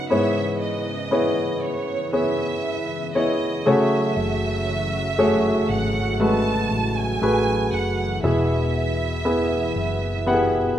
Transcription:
0.00 3.62 C#3 medium
0.00 0.10 B3 medium
0.00 3.62 B3 medium
0.00 0.12 D#4 soft
0.00 0.12 F#4 soft
0.00 0.11 C#5 medium
0.00 0.10 F#5 medium
0.10 1.59 G#2 soft
0.10 10.78 E3 medium
0.10 1.07 B3 medium
0.10 3.62 E4 medium
0.10 1.07 E4 soft
0.10 1.07 G#4 soft
0.10 1.07 C#5 medium
0.10 0.57 E5 medium
0.62 1.63 D#5 medium
1.11 2.08 B3 medium
1.11 2.08 E4 soft
1.11 2.08 G#4 medium
1.11 2.08 C#5 medium
1.64 2.14 C#5 medium
2.13 3.10 B3 medium
2.13 3.10 E4 soft
2.13 3.10 G#4 soft
2.13 3.10 C#5 medium
2.13 3.11 E5 medium
3.15 3.66 B3 soft
3.15 3.66 E4 medium
3.15 3.65 G#4 soft
3.15 3.65 C#5 medium
3.15 3.66 D#5 medium
3.65 8.19 C#3 medium
3.65 5.15 C#3 soft
3.65 8.19 F#3 medium
3.65 5.11 A3 medium
3.65 8.19 F#4 medium
3.65 5.11 F#4 medium
3.65 5.11 G#4 medium
3.65 5.11 C#5 medium
3.65 5.70 E5 medium
4.16 5.65 F#1 medium
5.18 6.15 A3 medium
5.18 6.15 F#4 medium
5.18 6.15 G#4 medium
5.18 6.15 C#5 medium
5.69 6.67 G#1 medium
5.69 6.21 F#5 medium
6.20 7.17 G#3 soft
6.20 7.16 A3 soft
6.20 7.17 F#4 soft
6.20 7.17 B4 medium
6.20 6.97 A5 medium
6.71 7.18 A1 medium
6.98 7.73 G#5 medium
7.22 7.69 A1 medium
7.22 8.18 A3 medium
7.22 8.18 F#4 medium
7.22 8.19 G#4 soft
7.22 8.19 B4 medium
7.72 8.20 F#1 medium
7.72 8.24 F#5 medium
8.23 9.72 E1 medium
8.23 10.78 B2 medium
8.23 9.72 B2 soft
8.23 9.20 B3 medium
8.23 10.78 B3 medium
8.23 10.25 E4 medium
8.23 9.20 E4 soft
8.23 9.20 G#4 soft
8.23 9.20 E5 medium
8.23 10.78 E5 medium
9.25 10.21 B3 medium
9.25 10.22 E4 medium
9.25 10.22 G#4 soft
9.25 10.22 E5 medium
9.76 10.73 F#1 medium
10.26 10.78 B3 medium
10.26 10.78 E4 medium
10.26 10.78 F#4 medium
10.26 10.33 G4 soft
10.26 10.78 F#5 medium
10.34 10.78 G#4 medium

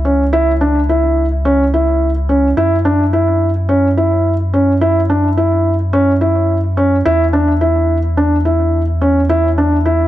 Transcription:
0.00 2.54 C#2 medium
0.05 0.23 C#4 medium
0.33 0.51 E4 loud
0.61 0.79 D4 medium
0.89 1.25 E4 medium
1.45 1.63 C#4 medium
1.74 2.09 E4 medium
2.29 2.47 C#4 medium
2.57 7.03 F#2 medium
2.57 2.75 E4 medium
2.85 3.03 D4 medium
3.13 3.49 E4 medium
3.69 3.87 C#4 medium
3.97 4.33 E4 medium
4.54 4.71 C#4 medium
4.81 4.99 E4 loud
5.10 5.27 D4 medium
5.37 5.73 E4 medium
5.93 6.11 C#4 medium
6.21 6.57 E4 medium
6.77 6.95 C#4 medium
7.05 10.07 E2 medium
7.05 7.23 E4 loud
7.33 7.51 D4 medium
7.61 7.97 E4 medium
8.17 8.35 D4 medium
8.45 8.81 E4 medium
9.01 9.19 C#4 medium
9.29 9.47 E4 medium
9.58 9.76 D4 medium
9.86 10.07 E4 medium

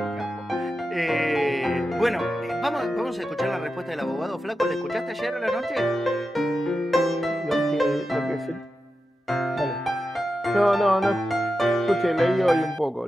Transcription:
0.00 0.49 G#2 medium
0.00 0.19 G#4 medium
0.00 0.19 C5 medium
0.20 0.50 G#5 medium
0.50 0.92 F3 soft
0.50 0.92 C4 soft
0.50 0.93 F4 medium
0.50 0.79 G5 medium
0.79 1.05 F5 medium
1.07 1.63 A#2 medium
1.07 1.61 F3 soft
1.07 1.61 C#4 soft
1.07 1.61 F4 soft
1.07 1.35 A#4 medium
1.07 1.35 C#5 medium
1.07 1.33 F5 medium
1.35 1.61 G#5 medium
1.63 2.19 F2 medium
1.63 2.17 F3 soft
1.63 2.17 C4 soft
1.63 2.18 G#4 soft
1.63 1.81 G5 medium
1.91 2.21 F5 medium
2.19 2.77 A#2 medium
2.19 2.48 F4 medium
2.19 2.48 A#4 medium
2.19 2.37 C#5 medium
2.49 2.79 F5 medium
2.79 3.23 F3 medium
2.79 3.23 A#3 medium
2.79 3.23 F4 medium
2.79 3.24 D#5 medium
3.23 3.39 C#5 medium
3.39 3.98 C3 medium
3.39 4.27 E4 medium
3.39 4.27 G4 medium
3.39 3.94 C5 medium
4.00 4.44 E3 soft
4.00 4.44 G3 soft
4.00 4.44 C4 soft
4.60 5.45 F3 medium
4.60 4.78 C5 loud
4.90 5.17 E5 medium
5.19 5.49 D5 medium
5.48 5.63 C5 medium
5.63 5.78 E5 medium
5.76 6.20 A#2 medium
5.76 6.90 G4 medium
5.76 6.06 D5 loud
6.06 6.24 C5 medium
6.35 6.64 D3 medium
6.35 6.94 A#4 loud
6.66 6.93 F3 medium
6.93 7.36 E3 loud
6.93 8.07 G4 medium
6.93 7.11 C5 loud
7.23 7.52 E5 loud
7.51 7.95 D3 medium
7.51 7.78 D5 loud
7.80 8.07 C5 loud
8.10 8.53 C3 medium
8.10 8.58 C4 medium
8.10 8.59 G4 medium
8.10 8.46 E5 loud
9.28 10.13 C3 medium
9.28 10.42 F4 soft
9.28 9.55 F5 loud
9.57 9.75 A5 loud
9.86 10.16 G5 loud
10.15 10.42 F5 loud
10.44 10.87 A#2 medium
10.44 10.99 F4 medium
10.44 10.74 F5 loud
10.73 11.00 A5 loud
11.02 11.45 A2 medium
11.02 11.20 G5 loud
11.31 11.60 F5 loud
11.60 12.03 A#2 loud
11.60 12.15 G4 medium
11.60 11.89 D5 loud
11.88 12.15 F5 loud
12.18 12.62 C3 loud
12.18 12.48 E5 loud
12.48 12.78 G5 loud

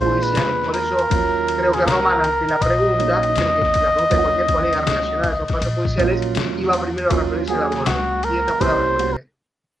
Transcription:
0.00 0.33 A#1 loud
0.00 0.83 G#3 medium
0.00 0.83 A#3 medium
0.00 0.83 D4 medium
0.00 0.84 F4 medium
0.00 0.24 C5 medium
0.00 ride medium
0.23 0.73 B4 loud
0.23 ride soft
0.35 1.08 E2 medium
0.35 snare loud
0.35 hi-hat pedal medium
0.35 ride medium
0.62 snare soft
0.74 1.75 A#4 loud
0.74 ride medium
0.99 ride soft
1.10 1.83 D#2 loud
1.10 1.19 F3 medium
1.10 2.22 A#3 medium
1.10 2.22 C#4 medium
1.10 2.22 F4 medium
1.10 kick loud
1.10 ride medium
1.16 2.24 F#3 medium
1.48 ride medium
1.73 1.88 G#4 medium
1.73 snare soft
1.73 ride soft
1.86 2.45 C#2 medium
1.86 2.64 A#4 loud
1.86 snare loud
1.86 hi-hat pedal medium
1.86 ride medium
2.24 ride medium
2.48 muted upright bass stroke soft
2.48 ride soft
2.61 3.33 A#1 medium
2.61 6.37 D#5 loud
2.61 kick loud
2.61 ride medium
2.98 3.83 F#3 medium
2.98 3.84 A#3 medium
2.98 3.84 C#4 medium
2.98 3.84 D#4 medium
2.98 ride medium
3.23 ride soft
3.36 4.08 E2 medium
3.36 snare loud
3.36 hi-hat pedal medium
3.36 ride medium
3.62 kick loud
3.62 snare soft
3.74 kick loud
3.74 ride medium
3.99 ride soft
4.10 4.83 D#2 loud
4.10 5.21 F#3 medium
4.10 5.22 A#3 medium
4.10 5.22 C#4 medium
4.10 4.20 F4 medium
4.10 kick loud
4.10 ride medium
4.19 5.26 F#4 loud
4.48 kick medium
4.48 ride medium
4.73 snare soft
4.73 ride soft
4.86 5.45 C#2 medium
4.86 snare loud
4.86 hi-hat pedal medium
4.86 ride medium
5.24 kick medium
5.24 ride medium
5.48 muted upright bass stroke soft
5.48 kick loud
5.48 snare soft
5.48 ride soft
5.61 6.33 A#1 loud
5.61 ride medium
5.85 kick medium
5.97 6.06 F3 medium
5.97 6.83 A#3 medium
5.97 6.84 C#4 medium
5.97 6.84 F4 medium
5.97 kick loud
5.97 ride medium
6.04 6.86 F#3 medium
6.22 ride soft
6.35 7.07 E2 medium
6.35 snare loud
6.35 hi-hat pedal medium
6.35 ride medium
6.62 snare soft
6.73 ride medium
6.98 ride soft
7.10 7.82 D#2 medium
7.10 7.41 F#3 medium
7.10 7.41 A#3 medium
7.10 7.42 C#4 medium
7.10 7.42 F4 loud
7.10 kick loud
7.10 ride medium
7.48 8.59 F#3 medium
7.48 8.59 A#3 medium
7.48 8.60 C#4 medium
7.48 8.60 F#4 medium
7.48 7.84 G#4 medium
7.48 ride medium
7.72 snare soft
7.72 ride soft
7.86 8.45 C#2 medium
7.86 8.26 F#4 medium
7.86 snare loud
7.86 hi-hat pedal medium
7.86 ride medium
8.23 8.62 A#4 medium
8.23 ride medium
8.48 muted upright bass stroke soft
8.48 ride soft
8.60 9.17 C2 medium
8.60 8.93 G3 medium
8.60 8.93 A#3 medium
8.60 8.94 C#4 medium
8.60 8.94 E4 medium
8.60 9.15 C5 loud
8.60 kick medium
8.60 ride medium
8.98 9.17 G3 medium
8.98 9.17 A#3 medium
8.98 9.17 C#4 medium
8.98 9.17 F#4 medium
8.98 ride medium
9.13 9.17 A#4 medium

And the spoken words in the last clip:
judiciales. Por eso creo que Román, ante la pregunta, y creo que la pregunta de cualquier colega relacionada a esos fallos judiciales, iba primero a referirse al abogado. Y esta fue la respuesta que